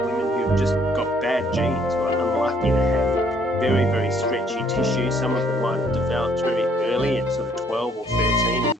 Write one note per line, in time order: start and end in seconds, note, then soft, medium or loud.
0.00 1.49 G2 soft
0.00 0.19 A#3 medium
0.00 1.51 A#3 soft
0.00 1.53 D#4 soft
0.00 0.20 G4 medium
0.00 1.52 G4 soft
0.00 0.36 A#4 medium
0.00 1.52 A#4 soft
0.00 1.52 A#4 medium
0.00 1.56 A#4 soft
0.00 0.36 D#5 medium
0.00 1.52 D#5 medium
0.21 0.48 D#4 soft
0.21 0.48 G4 medium
0.49 0.92 G1 medium
0.49 0.92 G2 medium
0.49 1.54 D#4 medium
0.49 0.83 G4 medium
1.02 1.53 D#4 medium
1.02 1.42 A#4 medium
1.02 1.43 A#4 medium
1.02 1.42 D#5 soft
1.38 3.62 F2 soft
1.43 3.65 C4 soft
1.47 3.60 F4 soft
1.52 1.98 F1 medium
1.52 3.69 A4 soft
1.56 1.98 F2 medium
1.56 1.68 D4 medium
1.56 2.11 F4 medium
1.56 4.73 F4 soft
1.56 3.66 A4 medium
1.56 4.79 F5 medium
1.84 2.35 C4 medium
2.09 2.49 F4 medium
2.09 2.49 A4 soft
2.09 2.38 A4 medium
2.09 2.49 F5 medium
2.36 2.48 D4 medium
2.36 2.62 F4 medium
2.63 3.05 C2 medium
2.63 3.15 C4 medium
2.63 2.75 A4 medium
2.89 3.15 G4 medium
3.15 3.43 A3 medium
3.15 3.56 F4 medium
3.15 3.68 A4 medium
3.15 3.55 A4 medium
3.15 3.57 F5 medium
3.44 3.70 C4 medium
3.52 4.70 G2 soft
3.56 5.83 A#3 soft
3.61 4.75 F4 soft
3.66 4.71 A#4 soft
3.66 4.21 A#4 medium
3.70 4.12 G1 medium
3.70 4.12 G2 medium
3.70 4.49 G3 medium
3.70 5.84 A#4 soft
3.70 5.89 A#4 soft
4.22 4.63 F4 soft
4.22 4.35 G4 soft
4.22 4.63 A#4 medium
4.22 4.63 D5 soft
4.49 4.62 A#3 medium
4.49 4.75 F4 soft
4.59 5.80 C3 soft
4.63 5.72 C4 soft
4.68 5.84 D#4 soft
4.72 5.19 C2 medium
4.72 5.84 G4 medium
4.72 5.87 A#4 soft
4.77 5.20 C3 medium
4.77 4.89 A3 medium
4.77 5.87 D#4 soft
4.77 5.87 D#5 soft
5.06 5.34 G3 medium
5.31 5.59 C4 medium
5.31 5.72 D#4 soft
5.31 5.73 A#4 soft
5.31 5.72 C5 soft
5.60 5.89 G3 medium
5.69 8.72 F3 soft
5.73 8.05 C4 soft
5.78 8.72 F4 soft
5.82 8.09 A4 soft
5.86 6.31 F1 medium
5.86 6.31 F2 medium
5.86 7.82 F3 medium
5.86 7.78 F4 soft
5.86 7.82 A4 soft
5.86 7.78 A4 medium
5.86 7.82 A4 soft
5.86 7.78 C5 soft
6.42 6.84 F4 soft
6.42 6.52 G4 soft
6.42 6.85 C5 soft
6.70 6.98 A4 soft
6.99 7.43 C2 soft
6.99 7.07 D5 medium
7.26 7.34 C5 soft
7.54 7.96 F4 soft
7.54 8.08 A4 soft
7.54 7.95 C5 soft
8.09 8.55 A#1 medium
8.09 8.72 A#2 soft
8.09 8.60 D#5 medium
8.09 8.60 C6 medium
8.09 8.66 C6 medium
8.28 8.72 D4 soft
8.46 8.72 A#4 soft
8.63 8.71 D4 soft
8.63 8.72 F4 soft
8.63 8.72 A4 soft
8.63 8.71 D5 soft
8.63 8.72 A#5 medium
8.63 8.72 A#5 soft